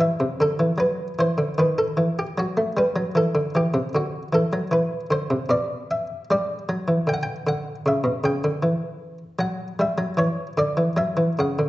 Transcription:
0.00 E3 E5
0.20 C3
0.40 D3 A4
0.59 E3
0.78 F#3 B4
1.19 E3 C5
1.38 D3
1.58 D#3 B4
1.78 A4
1.97 E3
2.19 G4
2.38 F#3 F#4
2.57 A3
2.77 G3 B4
2.96 F#3
3.15 E3 A4
3.35 D3
3.55 E3 G4
3.74 C3
3.95 D3 F#4
4.33 E3 A4
4.53 F#3
4.71 E3 B4
5.11 D3 C5
5.30 C3
5.49 B2 D5
5.91 E5
6.31 G3 D5
6.69 F#3
6.88 E3
7.07 D3 G5
7.14 F#5
7.23 G5
7.47 D3 F#5
7.86 C#3 E5
8.04 B2
8.24 C#3 G5
8.44 D3
8.63 E3
9.39 F#3 F#5
9.79 G3 E5
9.98 F#3
10.17 E3 C#5
10.58 D3 D5
10.77 E3
10.97 F#3 E5
11.17 E3
11.39 C#3 F#5
11.59 D3

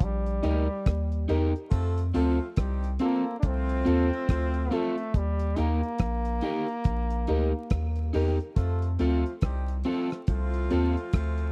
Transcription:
0.00 A#1 G3, kick, closed hi-hat
0.26 closed hi-hat
0.42 D2 D#4 G4 A#4, closed hi-hat
0.86 D#2, kick, cross-stick, closed hi-hat
1.12 closed hi-hat
1.28 E2 D#4 G4 A#4, closed hi-hat
1.55 G4 A#4, closed hi-hat
1.70 F2 A3 C4 F4 A4, kick, closed hi-hat
1.98 closed hi-hat
2.14 D2 F3 A3 C4 F4 A4, closed hi-hat
2.56 C2 G3 C4 D#4 G4, kick, cross-stick, closed hi-hat
2.84 closed hi-hat
2.99 A3 C4 F4 A4, closed hi-hat
3.04 A#3
3.40 A3 C4 D4, kick, closed hi-hat
3.44 C2 F3 C4 F4
3.69 closed hi-hat
3.85 D#2 C4 F4 A4, closed hi-hat
4.13 closed hi-hat
4.28 D2 F3 A3 C4 F4, kick, cross-stick, closed hi-hat
4.54 closed hi-hat
4.71 A3 C4 F4 A4, closed hi-hat
4.98 closed hi-hat
5.14 D#2 G3, kick, closed hi-hat
5.39 closed hi-hat
5.56 D#2 A#3 D#4 G4 A#4, closed hi-hat
5.83 closed hi-hat
5.98 A#1, kick, cross-stick, closed hi-hat
6.25 closed hi-hat
6.41 D#4 G4 A#4, closed hi-hat
6.68 closed hi-hat
6.84 A#1, kick, closed hi-hat
7.10 closed hi-hat
7.27 D2 D#4 G4 A#4, closed hi-hat
7.70 D#2, kick, cross-stick, closed hi-hat
7.96 closed hi-hat
8.13 E2 D#4 G4 A#4, open hi-hat
8.40 G4 A#4, closed hi-hat
8.56 F2 A3 C4 F4 A4, kick, closed hi-hat
8.82 closed hi-hat
8.99 D2 F3 A3 C4 F4 A4, closed hi-hat
9.26 closed hi-hat
9.41 C2 G3 C4 D#4 G4, kick, cross-stick, closed hi-hat
9.68 closed hi-hat
9.84 A3 C4 F4 A4, closed hi-hat
10.11 cross-stick, closed hi-hat
10.27 C2 F3 A3 C4 F4, kick, closed hi-hat
10.54 closed hi-hat
10.70 D#2 C4 F4 A4, closed hi-hat
10.97 closed hi-hat
11.13 D2 F3 A3 C4 F4, kick, cross-stick, closed hi-hat
11.38 closed hi-hat

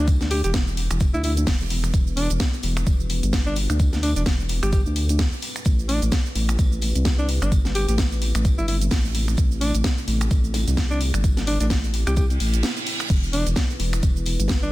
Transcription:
Already playing: D2 G3 B3 E4 B4, downlifter
0.08 kick, closed hi-hat, tambourine, cabasa
0.21 snare, cabasa
0.31 G4, open hi-hat, tambourine
0.44 E1 G4, snare, closed hi-hat, cabasa
0.54 kick, snare, closed hi-hat, tambourine, cabasa
0.67 snare, cabasa
0.77 open hi-hat, tambourine
0.91 E1, finger snap, closed hi-hat, cabasa
1.00 kick, closed hi-hat, tambourine, cabasa
1.14 D2 E4, cabasa
1.23 E4, open hi-hat, tambourine
1.37 closed hi-hat, cabasa
1.47 E1, kick, snare, closed hi-hat, open hi-hat, cabasa
1.61 snare, cabasa
1.70 open hi-hat, tambourine
1.83 finger snap, snare, closed hi-hat, cabasa
1.93 E1 F#4, kick, closed hi-hat, tambourine, cabasa
2.07 cabasa
2.17 D4, open hi-hat, tambourine
2.30 E1, closed hi-hat, cabasa
2.40 kick, snare, closed hi-hat, tambourine, cabasa
2.53 snare, cabasa
2.63 E1, open hi-hat, tambourine
2.76 finger snap, snare, closed hi-hat, cabasa
2.87 E1, kick, closed hi-hat, tambourine, cabasa
3.00 cabasa
3.09 open hi-hat, tambourine
3.23 G1, closed hi-hat, cabasa
3.33 kick, snare, closed hi-hat, tambourine, cabasa
3.46 D4, cabasa
3.56 open hi-hat, tambourine
3.70 D2, finger snap, closed hi-hat, cabasa
3.79 kick, closed hi-hat, tambourine, cabasa
3.93 snare, closed hi-hat, cabasa
4.03 D4, open hi-hat, tambourine
4.16 E1 D4, snare, closed hi-hat, cabasa
4.26 kick, snare, closed hi-hat, tambourine, cabasa
4.40 snare, cabasa
4.49 open hi-hat, tambourine
4.63 G1 G4, finger snap, closed hi-hat, cabasa
4.72 G4, kick, closed hi-hat, tambourine, cabasa
4.86 D2, cabasa
4.96 open hi-hat, tambourine
5.09 closed hi-hat, cabasa
5.19 kick, snare, closed hi-hat, open hi-hat, cabasa
5.33 snare, cabasa
5.42 open hi-hat, tambourine
5.55 finger snap, snare, closed hi-hat, cabasa
5.65 A1 A3 C4 E4 B4, kick, closed hi-hat, tambourine, cabasa
5.79 cabasa
5.89 D4, open hi-hat, tambourine
6.02 A1, closed hi-hat, cabasa
6.12 kick, snare, closed hi-hat, tambourine, cabasa
6.25 snare, cabasa
6.35 A1, open hi-hat, tambourine
6.49 finger snap, snare, closed hi-hat, cabasa
6.59 A1, kick, closed hi-hat, tambourine, cabasa
6.72 cabasa
6.81 open hi-hat, tambourine
6.95 C2, closed hi-hat, cabasa
7.05 kick, snare, closed hi-hat, tambourine, cabasa
7.19 D4, cabasa
7.28 open hi-hat, tambourine
7.42 G1 D4, finger snap, closed hi-hat, cabasa
7.52 kick, closed hi-hat, tambourine, cabasa
7.65 snare, cabasa
7.75 G4, open hi-hat, tambourine
7.88 A1 G4, snare, closed hi-hat, cabasa
7.98 kick, snare, closed hi-hat, tambourine, cabasa
8.12 snare, cabasa
8.22 open hi-hat, tambourine
8.35 A1, finger snap, closed hi-hat, cabasa
8.45 kick, closed hi-hat, tambourine, cabasa
8.58 G1 E4, cabasa
8.68 E4, open hi-hat, tambourine
8.81 closed hi-hat, cabasa
8.91 A1, kick, snare, closed hi-hat, open hi-hat, cabasa
9.05 snare, cabasa
9.15 open hi-hat, tambourine
9.28 finger snap, snare, closed hi-hat, cabasa
9.37 A1 A4, kick, closed hi-hat, tambourine, cabasa
9.51 cabasa
9.61 D4, open hi-hat, tambourine
9.74 A1, closed hi-hat, cabasa
9.84 kick, snare, closed hi-hat, tambourine, cabasa
9.97 snare, cabasa
10.08 A1, open hi-hat, tambourine
10.21 finger snap, snare, closed hi-hat, cabasa
10.31 A1, kick, closed hi-hat, tambourine, cabasa
10.44 cabasa
10.54 snare, open hi-hat, tambourine
10.67 C2, snare, closed hi-hat, cabasa
10.77 kick, snare, closed hi-hat, tambourine, cabasa
10.91 D4, snare, cabasa
11.01 open hi-hat, tambourine
11.14 G1, finger snap, closed hi-hat, cabasa
11.24 kick, closed hi-hat, tambourine, cabasa
11.37 snare, closed hi-hat, cabasa
11.47 D4, open hi-hat, tambourine
11.60 A1 D4, snare, closed hi-hat, cabasa
11.70 kick, snare, closed hi-hat, tambourine, cabasa
11.84 snare, closed hi-hat, cabasa
11.94 open hi-hat, tambourine
12.07 C2 G4, finger snap, closed hi-hat, cabasa
12.16 G4, kick, closed hi-hat, tambourine, reverse cymbal, cabasa
12.30 closed hi-hat, cabasa
12.40 A1, open hi-hat, tambourine
12.54 closed hi-hat, cabasa
12.63 snare, closed hi-hat, tambourine, cabasa
12.77 snare, closed hi-hat, cabasa
12.87 open hi-hat, tambourine
13.00 finger snap, snare, closed hi-hat, cabasa
13.10 E1 G3 B3 B4, kick, closed hi-hat, crash, tambourine, cabasa
13.23 cabasa
13.33 D4, open hi-hat, tambourine
13.46 E1, closed hi-hat, cabasa
13.56 kick, snare, closed hi-hat, tambourine, cabasa
13.70 snare, cabasa
13.80 E1, open hi-hat, tambourine
13.93 finger snap, snare, closed hi-hat, cabasa
14.03 E1, kick, closed hi-hat, tambourine, cabasa
14.16 cabasa
14.26 open hi-hat, tambourine
14.39 G1, closed hi-hat, cabasa
14.48 kick, snare, closed hi-hat, tambourine, cabasa
14.63 D4, cabasa

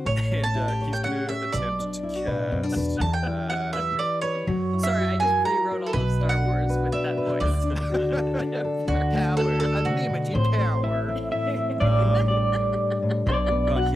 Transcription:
0.05 A1 A2 C#5
0.31 C#4
0.44 A5
0.55 E4
0.68 G4
0.81 C#5
0.93 G5
1.04 C#4 F#5
1.29 C#5 E5
1.52 B1 B2 D5
1.79 D4
2.03 E4
2.15 F#4
2.27 A2 B4
2.51 F#2 C4
2.63 D4
2.76 E2 B4
3.00 E2 E3 A5
3.13 G5
3.27 E4
3.50 G4 F#5
3.73 B4 E5
3.99 E4 D5
4.21 B4 C#5
4.47 F#2 F#3
4.73 E4
4.83 E5
4.98 F#4
5.20 A#4 G#5
5.45 E4 A#5
5.71 A#4
5.87 A4
5.93 B1 B2 B4
6.20 D4
6.29 F#5
6.44 F#4
6.70 B4
6.92 D4 E5
7.17 B4
7.40 D2 D3 D5
7.66 D4
7.92 F#4
8.16 A4
8.40 D4
8.64 A4
8.88 D2 D3 A3 F#4
9.12 A3
9.37 F#4 A4
9.60 D4 A4
9.85 C3 F#4
10.10 B2
10.33 A1 A2 E3 A3 C4 C5
10.58 A3
10.83 E4 E5
11.08 C4
11.32 E4 E5
11.56 C4
11.80 A1 A2 G3 D4 D5
12.05 G3
12.28 G4 D5
12.54 D4
13.02 A2
13.26 B1 B2 F#3 B3 D4 D5
13.51 B3
13.76 F#4 F#5

